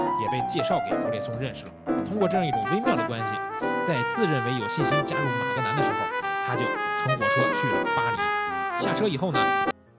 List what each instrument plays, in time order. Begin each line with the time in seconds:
0.05 upright bass C#2, grand piano B5
0.27 grand piano G#5
0.37 upright bass B1, grand piano G5
0.59 grand piano E5
0.69 upright bass A#1, grand piano F5
0.89 grand piano D3 B3 C4 E4 D#5
1.01 upright bass C2
1.05 grand piano D5
1.33 upright bass D2
1.66 upright bass E2
1.87 grand piano D3 B3 C4 E4
1.98 upright bass G2
2.17 grand piano D#5
2.21 grand piano E5
2.31 upright bass C2, grand piano F#5
2.53 grand piano G5
2.62 upright bass E2, trumpet G4
2.83 grand piano D3 B3 C4 E4, trumpet F4
2.95 upright bass C2, trumpet E4
3.18 trumpet G4
3.27 upright bass A1
3.50 trumpet A4
3.60 upright bass B1, grand piano E3 B3 C4 D4 G4, trumpet B4
3.92 upright bass C2, trumpet A#4
4.15 trumpet G4
4.25 upright bass D2
4.46 muted upright bass stroke
4.57 upright bass E2, trumpet A#4
4.79 grand piano F3 A3 C4 E4 G4, trumpet G4
4.90 upright bass F2, trumpet D5
5.12 trumpet C5
5.23 upright bass C3, trumpet B4
5.55 upright bass A2, trumpet A4
5.77 grand piano F3 A3 D4 D#4 G4, trumpet G4
5.87 upright bass F2, trumpet A4
6.11 trumpet B4
6.20 upright bass D#2, trumpet G4
6.41 muted upright bass stroke
6.52 upright bass D2, grand piano F3 A3 D4 D#4 G4, trumpet C5
6.75 trumpet G#4
6.85 upright bass E2
7.08 trumpet D#5
7.18 upright bass D#2, trumpet C#5
7.38 grand piano E3 G#3 B3 D#4 G#4
7.49 upright bass B1, trumpet B4
7.70 grand piano F3 B3 C#4 D#4 G4
7.82 upright bass C#2, trumpet A#4
8.14 upright bass D#2, trumpet G#4
8.35 muted upright bass stroke
8.47 upright bass F2, trumpet G4
8.70 trumpet F4
8.79 upright bass C3, grand piano E3 B3 C4 D4 G4
8.83 trumpet E4
9.11 upright bass B2
9.33 grand piano E3 B3 C4 D4 G4, trumpet G4
9.44 upright bass A2
9.65 grand piano E3 B3 C4 D4 A4, trumpet G4